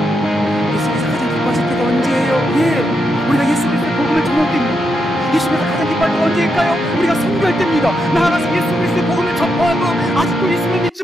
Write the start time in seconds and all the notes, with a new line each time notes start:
Already playing: G#2 D#3 G#3 C4 D#4 G#4
0.24 G#2 D#3 G#3 C4 D#4 G#4
0.46 G#2 D#3 G#3 C4 D#4 G#4
0.68 D#3 F3 A#3 D#4 A#4
0.91 A#3 D#4 A#4
1.14 D#3 F3 A#3 D#4 A#4
1.36 A#3 D#4 A#4
2.02 F3 A#3 D#4 A#4
2.25 A#2 D3 F3 A#3 D4 A#4
2.47 A#2 D3 F3 A#3 D4 A#4
2.69 F3 A#3 D4 A#4
2.91 A#2 D3 F3 A#3 D4 A#4
3.14 F3 A#3 D4 A#4
3.82 F3 A#3 D4 A#4
4.05 F3 A#3 D4 A#4
4.26 F3 C4 F4 G#4
4.49 C4 F4 G#4
4.70 F3 C4 F4 G#4
4.93 C4 F4 G#4
5.60 F3 C4 F4 G#4
5.82 G#3 C4 D#4 G#4
6.04 G#3 C4 D#4 G#4
6.27 C4 D#4 G#4
6.50 G#3 C4 D#4 G#4
6.72 C4 D#4 G#4
6.94 A#2 D3 F3 A#3 D4 A#4
7.38 F3 A#3 D4 A#4
7.61 F3 A#3 D4 A#4
7.83 D#3 F3 A#3 D#4 A#4
8.05 A#3 D#4 A#4
8.28 D#3 F3 A#3 D#4 A#4
8.50 A#3 D#4 A#4
9.17 F3 A#3 D#4 A#4
9.39 A#2 D3 F3 A#3 D4 A#4
9.61 A#2 D3 F3 A#3 D4 A#4
9.83 F3 A#3 D4 A#4
10.05 A#2 D3 F3 A#3 D4 A#4
10.28 F3 A#3 D4 A#4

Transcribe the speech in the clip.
예수님께서 가장 기뻐하실 때가 언제예요? 예! 우리가 예수 그리스도의 복음을 전할 때입니다. 예수님께서 가장 기뻐할 때가 언제일까요? 우리가 선교할 때입니다. 나아가서 예수 그리스도의 복음을 전파하고 아직도 예수님을 믿지